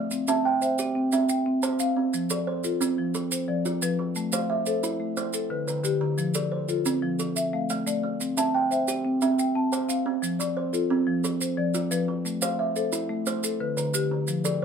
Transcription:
Already playing: marimba A3 D5, kalimba A3 F5
0.11 marimba C4, maracas
0.28 kalimba C4 E5, marimba A5, maracas
0.45 kalimba G5
0.62 marimba C5 E5, maracas
0.78 kalimba G4, maracas
0.95 marimba C4
1.12 kalimba C4 E5, maracas
1.29 marimba G5, maracas
1.46 marimba C4
1.63 kalimba C5 A5, maracas
1.79 marimba C4 F5, maracas
1.97 kalimba C4
2.13 marimba F3, maracas
2.30 kalimba F3 A4, marimba D5, maracas
2.47 kalimba C5
2.64 marimba F4 A4, maracas
2.81 kalimba C4, maracas
2.98 marimba F3
3.15 kalimba F3 A4, maracas
3.31 marimba C5, maracas
3.48 marimba F3 D5
3.65 kalimba F4 D5, maracas
3.82 marimba F3 B4, maracas
3.99 kalimba F3
4.15 marimba A3, maracas
4.32 kalimba A3 C5, marimba F5, maracas
4.50 kalimba E5
4.66 marimba A4 C5, maracas
4.83 kalimba E4, maracas
5.00 marimba A3
5.17 kalimba A3 C5, maracas
5.33 marimba A4, maracas
5.50 marimba D3 B4
5.68 kalimba D3 B4, maracas
5.84 marimba D3 G4, maracas
6.01 kalimba D3
6.18 marimba F3, maracas
6.34 kalimba F3 A4, marimba D5, maracas
6.52 kalimba C5
6.69 marimba F4 A4, maracas
6.86 kalimba C4, maracas
7.02 marimba F3
7.19 kalimba F3 A4, maracas
7.36 marimba E5, maracas
7.53 marimba A3 F5
7.70 kalimba A3 F5, maracas
7.87 marimba A3 D5, maracas
8.04 kalimba A3
8.21 marimba C4, maracas
8.37 kalimba C4 E5, marimba A5, maracas
8.54 kalimba G5
8.71 marimba C5 E5, maracas
8.88 kalimba G4, maracas
9.05 marimba C4
9.21 kalimba C4 E5, maracas
9.38 marimba G5, maracas
9.55 marimba C4 A5
9.72 kalimba C5 A5, maracas
9.89 marimba C4 F5, maracas
10.06 kalimba C4
10.22 marimba F3, maracas
10.39 kalimba F3, marimba D5, maracas
10.57 kalimba C5
10.73 marimba F4 A4, maracas
10.90 kalimba C4
11.07 marimba F3
11.24 kalimba F3 A4, maracas
11.41 marimba C5, maracas
11.57 marimba F3 D5
11.74 kalimba F4 D5, maracas
11.91 marimba F3 B4, maracas
12.08 kalimba F3
12.25 marimba A3, maracas
12.42 kalimba A3 C5, marimba F5, maracas
12.59 kalimba E5
12.76 marimba A4 C5, maracas
12.92 kalimba E4, maracas
13.09 marimba A3
13.26 kalimba A3 C5, maracas
13.43 marimba A4, maracas
13.60 marimba D3 B4
13.77 kalimba D3 B4, maracas
13.94 marimba D3 G4, maracas
14.11 kalimba D3
14.28 marimba F3, maracas
14.44 kalimba F3 A4, marimba D5, maracas

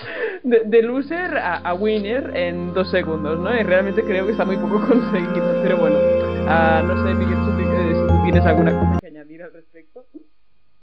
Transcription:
0.28 ambient pad F2 F3 G#3 C4 C5
4.18 ambient pad A#3
8.08 ambient pad F2 F3 G#3 C4 C5, synth arpeggio sound F2, vibraphone G#5
8.33 synth arpeggio sound F2, vibraphone F5
8.45 vibraphone C5
8.57 synth arpeggio sound F3, vibraphone G#4
8.70 vibraphone G#5
8.82 synth arpeggio sound F2
8.94 vibraphone F5

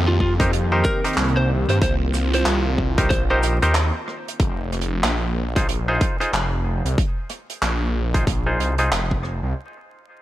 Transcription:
Already playing: detuned saw bass F2, analog synth pad D#3 A#3 C4 G4
0.08 lead electric guitar F4
0.20 lead electric guitar F4, kick
0.40 clav D#4 G4 A#4 C5, kick, closed hi-hat
0.53 closed hi-hat
0.72 clav D#4 G4 A#4 C5
0.84 lead electric guitar A#4, kick, shaker
1.04 clav D#4 G4 A#4 C5, closed hi-hat
1.06 closed hi-hat
1.13 detuned saw bass C2, closed hi-hat
1.17 clap, closed hi-hat
1.24 closed hi-hat
1.28 closed hi-hat
1.37 lead electric guitar C5
1.69 detuned saw bass G2, lead electric guitar C5, closed hi-hat
1.81 detuned saw bass C2, analog synth pad F4, lead electric guitar C5, kick, closed hi-hat
2.14 detuned saw bass C2, cross-stick, closed hi-hat, shaker
2.34 lead electric guitar C5, closed hi-hat
2.45 detuned saw bass C2, clap, closed hi-hat
2.78 kick
2.98 clav D#4 G4 A#4 C5, kick, closed hi-hat
3.10 detuned saw bass A#1, lead electric guitar C5, kick, closed hi-hat
3.30 clav D#4 G4 A#4 C5, lead electric guitar C5
3.43 closed hi-hat, shaker
3.62 detuned saw bass D#2, clav D#4 G4 A#4 C5, closed hi-hat
3.75 clap, closed hi-hat
4.08 cross-stick
4.28 closed hi-hat
4.40 detuned saw bass F1, kick, closed hi-hat
4.72 cross-stick, closed hi-hat
4.81 closed hi-hat
5.04 detuned saw bass A#1, clap, closed hi-hat
5.56 clav D#4 F4 G#4 C5, kick, closed hi-hat
5.69 closed hi-hat
5.88 clav D#4 F4 G#4 C5
6.01 kick, closed hi-hat
6.20 clav D#4 F4 G#4 C5, closed hi-hat
6.33 detuned saw bass F1, clap, closed hi-hat
6.85 detuned saw bass C2, closed hi-hat
6.98 kick, closed hi-hat
7.29 cross-stick, closed hi-hat
7.50 closed hi-hat
7.62 detuned saw bass A#1, clap, closed hi-hat
8.14 clav D#4 F4 G#4 C5, kick, closed hi-hat
8.27 kick, closed hi-hat
8.46 clav D#4 F4 G#4 C5
8.59 detuned saw bass C2, closed hi-hat
8.78 clav D#4 F4 G#4 C5, closed hi-hat
8.91 detuned saw bass F1, clap, closed hi-hat
9.11 kick
9.23 cross-stick
9.43 detuned saw bass C2

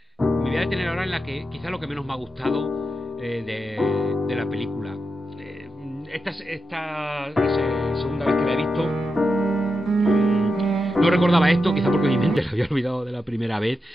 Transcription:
0.19 grand piano D#2 A#2 A#3 D4 D#4 G4
2.44 grand piano A#3 D4 D#4 G4
3.78 grand piano G2 D3 B3 D4 F4 G4
7.36 grand piano D#2 A#2 A#3 D4 D#4 G4
8.26 grand piano A#3 D4 D#4 G4
8.74 cello D#3
9.16 cello G3, grand piano A#3 D4 D#4 A#4
9.85 cello G#3
10.05 grand piano A#3 D4 D#4 G4
10.54 cello G3
10.95 grand piano G2 D3 B3 D4 F4 G4, cello F3
11.66 cello G3
11.85 grand piano B3 D4 F4 G4
12.33 cello B3

